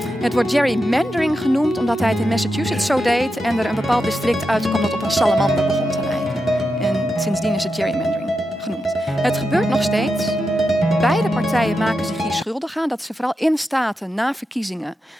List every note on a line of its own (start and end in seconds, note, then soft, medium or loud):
0.00 1.91 B2 soft
0.00 0.11 G#4 medium
0.21 0.32 F#4 soft
0.33 0.44 F#4 soft
0.45 0.58 F#4 medium
0.69 0.81 F#4 soft
0.82 0.92 F#4 soft
0.93 1.06 F#4 medium
1.17 1.28 F#4 soft
1.29 1.40 F#4 soft
1.41 1.53 F#4 medium
1.64 1.76 F#4 soft
1.77 1.87 F#4 soft
1.88 1.99 F#4 medium
2.00 2.84 G#2 medium
2.12 2.21 G#4 medium
2.22 2.30 G#4 medium
2.32 2.43 G#4 medium
2.54 2.64 G#4 medium
2.65 2.75 G#4 medium
2.76 2.87 G#4 medium
2.86 3.68 B3 soft
2.97 3.07 G#4 medium
3.08 3.19 G#4 medium
3.20 3.30 G#4 medium
3.40 3.49 B4 medium
3.50 3.61 B4 medium
3.62 3.73 B4 medium
3.73 4.52 C#3 medium
3.84 3.91 C#5 medium
3.92 4.03 C#5 medium
4.04 4.14 C#5 medium
4.23 4.32 C#5 medium
4.34 4.41 C#5 medium
4.43 4.54 C#5 medium
4.53 5.33 A3 soft
4.65 4.74 C#5 medium
4.75 4.83 C#5 medium
4.84 4.95 C#5 medium
5.05 5.16 E5 medium
5.17 5.24 E5 medium
5.25 5.37 E5 medium
5.38 6.22 C#3 medium
5.48 5.56 D#5 medium
5.58 5.68 D#5 medium
5.70 5.80 D#5 medium
5.90 6.02 C#5 medium
6.03 6.11 C#5 medium
6.12 6.24 C#5 medium
6.26 7.15 B2 medium
6.36 6.46 D#5 medium
6.47 6.59 D#5 medium
6.60 6.71 D#5 medium
6.84 6.93 D#5 medium
6.94 7.06 D#5 medium
7.09 7.20 D#5 medium
7.15 9.03 E3 soft
7.34 7.43 E5 soft
7.44 7.55 E5 medium
7.57 7.68 E5 medium
7.81 7.91 E5 medium
7.93 8.03 E5 medium
8.04 8.15 E5 medium
8.28 8.37 E5 soft
8.38 8.50 E5 medium
8.51 8.63 E5 medium
8.72 8.84 E5 soft
8.85 8.94 E5 soft
8.95 9.07 E5 medium
9.07 10.76 C#3 medium
9.18 9.28 D#5 medium
9.29 9.40 D#5 medium
9.41 9.52 D#5 medium
9.53 10.81 G#3 soft
9.63 9.73 D#5 medium
9.74 9.83 D#5 medium
9.84 9.96 D#5 medium
9.97 10.37 E4 soft
10.07 10.18 D#5 medium
10.19 10.26 D#5 medium
10.27 10.38 D#5 medium
10.38 10.81 E4 soft
10.47 10.58 D#5 medium
10.59 10.68 D#5 medium
10.69 10.80 D#5 medium
10.81 12.43 E3 medium
10.91 10.99 C#5 medium
11.00 11.08 C#5 medium
11.10 11.22 C#5 medium
11.21 12.43 G#3 medium
11.32 11.43 C#5 medium
11.44 11.54 C#5 medium
11.55 11.66 C#5 medium
11.65 12.07 E4 medium
11.77 11.85 C#5 medium
11.86 11.98 C#5 medium
11.99 12.10 C#5 medium
12.09 12.43 E4 soft
12.19 12.28 G#5 medium
12.30 12.40 G#5 medium